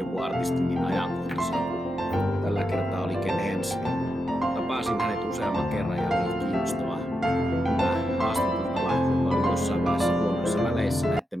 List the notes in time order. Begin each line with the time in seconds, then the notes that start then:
Already playing: F1 F2 F3 A3 C4 A4 F5
0.05 F3 A3 C4
0.18 G4 E5
0.33 F1 F2 A4 F5
0.50 C3
0.65 F3
0.76 A3 A#4 G5
0.92 C4 C5 A5
1.10 F4
1.26 C4
1.38 A3 E5 C6
1.53 C4 D5 A#5
1.70 F4
1.85 C4
1.98 A3 C5 A5
2.10 G1 G2 A#4 G5
2.28 G3
2.43 E3
2.56 A#3 A4 F5
2.72 C4 G4 E5
2.88 A#3
3.02 E3
3.14 G3 F4 D5
3.29 E3 C5 A5
3.45 A#3
3.58 C4
3.71 A#3 A#4 G5
3.85 F1 F2 C5 A5
4.01 C3
4.15 F3
4.28 A3 D5 A#5
4.42 C4 F5 C6
4.59 F4
4.72 A4
4.86 F4 F5 D6
5.00 A4 F5 C6
5.16 F4
5.30 C4
5.42 A3 D5 A#5
5.55 D2 C5 A5
5.72 A2
5.85 F3
5.98 A3 A#4 G5
6.11 C4 A4 F5
6.26 F4
6.41 C4
6.53 A3 G4 E5
6.69 C4
6.84 F4
6.98 C4
7.12 A3
7.22 F1 F2 A4 F5
7.40 C3
7.52 E3
7.66 A3 B4 G5
7.79 C4 C5 A5
7.95 E4
8.09 C4
8.20 A3 E5 C6
8.36 C4 D5 B5
8.52 E4
8.65 C4
8.76 A3 C5 A5
8.89 F1 F2 C5 G#5
9.06 C3
9.20 F3
9.31 G#3 D5 B5
9.44 C4 F5 C6
9.61 G#3
9.74 F3
9.86 C3 F5 D6
10.00 F3 F4 D5
10.17 G#3
10.33 C4
10.44 G#3 E4 C5
10.57 F1 F2 F4 D5
10.75 C3
10.90 D3
11.03 G#3 G#4 E5